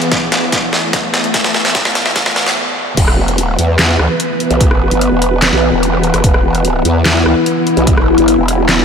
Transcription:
Already playing: E2 E3 A3
0.02 closed hi-hat
0.12 kick, snare, closed hi-hat
0.32 snare, open hi-hat
0.52 kick, snare, closed hi-hat
0.73 snare
0.93 kick, snare, closed hi-hat
1.14 snare, closed hi-hat
1.24 closed hi-hat
1.34 kick, snare, closed hi-hat
1.44 snare
1.54 snare
1.65 snare, closed hi-hat
1.75 kick, snare, closed hi-hat
1.85 snare
1.95 snare, open hi-hat
2.06 snare
2.16 kick, snare, closed hi-hat
2.26 snare
2.36 snare
2.46 snare
2.97 E1 E3 B3 B4, kick, closed hi-hat, crash
3.08 cross-stick
3.28 closed hi-hat
3.38 D#1, closed hi-hat
3.59 E2, open hi-hat
3.79 snare, clap, closed hi-hat
3.99 D2, cross-stick
4.20 closed hi-hat
4.40 closed hi-hat
4.51 B1, closed hi-hat
4.61 kick, closed hi-hat
4.71 F#1, cross-stick
4.91 G1, closed hi-hat
5.01 closed hi-hat
5.12 E1
5.22 open hi-hat
5.42 snare, clap, closed hi-hat
5.53 B1
5.73 E1
5.83 closed hi-hat
5.93 cross-stick
6.03 closed hi-hat
6.14 F#1, cross-stick, closed hi-hat
6.24 E1 E4, kick, closed hi-hat
6.34 cross-stick
6.55 closed hi-hat
6.65 closed hi-hat
6.85 E2, open hi-hat
7.05 snare, clap, closed hi-hat
7.26 D2, cross-stick
7.46 closed hi-hat
7.67 closed hi-hat
7.77 B1, closed hi-hat
7.87 kick, closed hi-hat
7.97 F#1, cross-stick
8.18 G1, closed hi-hat
8.28 closed hi-hat
8.38 E1
8.48 open hi-hat
8.69 snare, clap, closed hi-hat

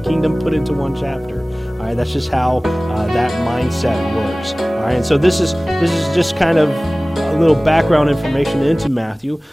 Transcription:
Already playing: D#3 F#3 F#4
0.06 B1 F#3 A3 B3 D#4
0.55 B1
1.36 B1
2.00 D#2
2.32 D#2
2.64 E2 E3 F#3 G#3 B3 E4 F#4 B4, tambourine
2.80 tambourine
2.96 tambourine
3.08 F#4
3.13 tambourine
3.29 G#3 E4 F#4 B4, tambourine
3.45 tambourine
3.61 E2 C#4, tambourine
3.93 G#3 E4 F#4 C#5, tambourine
4.26 tambourine
4.58 G#3 E4 F#4 C#5, tambourine
4.90 D#2, tambourine
5.22 E2 C#3 E3 G#3 C#4 E4 C#5, tambourine
5.54 tambourine
5.67 F#4, tambourine
5.71 F#2
5.87 G#3 C#4 E4 C#5, tambourine
6.03 tambourine
6.20 C#4, tambourine
6.52 G#3 C#4 E4 C#5, tambourine
6.84 E2, tambourine
7.16 G#3 C#4 E4 G#4, tambourine
7.48 G#1, tambourine
7.80 A1 A2 A3 C#4 E4 B4, tambourine
7.88 C#5
8.13 tambourine
8.24 D#4
8.45 A3 C#4 E4 B4, tambourine
8.61 tambourine
8.78 A1 C#4, tambourine

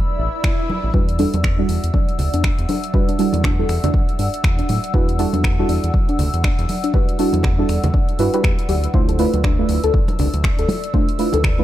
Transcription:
Already playing: A3 D4 E4 F4 B4 D5 B5 E6, swell
0.19 A1
0.44 finger snap, kick
0.70 high conga
0.84 A1
0.94 E2 G3 D4 E4 F#4 B4 F#5, kick
1.09 closed hi-hat
1.19 G3 D4 E4 F#4 A4, open hi-hat
1.34 E2, closed hi-hat, high conga
1.44 finger snap, kick
1.58 G3 D4 E4 F#4 A4
1.69 E2, open hi-hat
1.84 E2, closed hi-hat
1.94 D4, kick, high conga
2.09 closed hi-hat
2.19 D2, open hi-hat, low conga
2.34 E2 D4, closed hi-hat
2.44 finger snap, kick
2.59 E2, closed hi-hat
2.69 D4, open hi-hat, high conga
2.84 closed hi-hat
2.94 G3 D4 E4 F#4 B4, kick
3.09 D4, closed hi-hat
3.19 G3 D4 E4 F#4 A4, open hi-hat
3.33 E2, closed hi-hat, high conga
3.44 D4, finger snap, kick, low conga
3.58 G3 D4 E4 F#4 A4
3.69 E2, finger snap, open hi-hat
3.84 E2 D4, closed hi-hat, low conga
3.94 kick, high conga
4.09 closed hi-hat
4.19 G2 D4, open hi-hat
4.34 closed hi-hat
4.44 E2, finger snap, kick
4.59 D4, closed hi-hat
4.69 A2, open hi-hat, high conga
4.84 closed hi-hat
4.94 E2 G3 D4 E4 F#4 B4, kick
5.09 closed hi-hat
5.19 G3 D4 E4 F#4 A4, open hi-hat
5.33 E2 D4, closed hi-hat, high conga
5.44 finger snap, kick
5.58 G3 D4 E4 F#4 A4
5.69 E2 D4, open hi-hat
5.84 E2, closed hi-hat
5.94 kick, high conga
6.09 D4, closed hi-hat
6.19 D2, open hi-hat, low conga
6.34 E2, closed hi-hat
6.44 D4, finger snap, kick
6.59 E2, closed hi-hat
6.69 open hi-hat, high conga
6.84 D4, closed hi-hat
6.94 G3 D4 E4 F#4 B4, kick
7.09 closed hi-hat
7.19 G3 D4 E4 F#4 A4, open hi-hat
7.33 E2, closed hi-hat, high conga
7.43 finger snap, kick, low conga
7.58 G3 D4 E4 F#4 A4
7.69 E2, finger snap, open hi-hat
7.84 E2, closed hi-hat, low conga
7.94 D4, kick, high conga
8.09 closed hi-hat
8.19 G2 G3 D4 E4 F#4 B4, open hi-hat
8.33 G3 D4 E4 F#4 G4 B4, closed hi-hat
8.44 E2, finger snap, kick
8.59 closed hi-hat
8.69 D2 G4, open hi-hat, high conga
8.84 closed hi-hat
8.94 D2 A3 D4 E4 F4 C5 D5 E6, kick
9.09 A4, closed hi-hat, muted conga
9.19 A3 D4 E4 F4 B4, open hi-hat
9.34 D2, closed hi-hat, high conga
9.44 D4, finger snap, kick, muted conga
9.58 A3 D4 E4 F4 B4
9.69 D2, open hi-hat, muted conga
9.84 D2 A4, closed hi-hat
9.94 kick, high conga
10.08 closed hi-hat, muted conga
10.19 C2 D4, open hi-hat, low conga
10.34 D2, closed hi-hat, muted conga
10.44 finger snap, kick
10.59 D2 A4, closed hi-hat
10.69 open hi-hat, muted conga, high conga
10.84 closed hi-hat
10.94 A3 D4 E4 F4 C5, kick, muted conga
11.09 closed hi-hat
11.19 A3 D4 E4 F4 B4, open hi-hat
11.33 D2 A4, closed hi-hat, muted conga, high conga
11.44 finger snap, kick, low conga
11.58 A3 D4 E4 F4 B4, muted conga

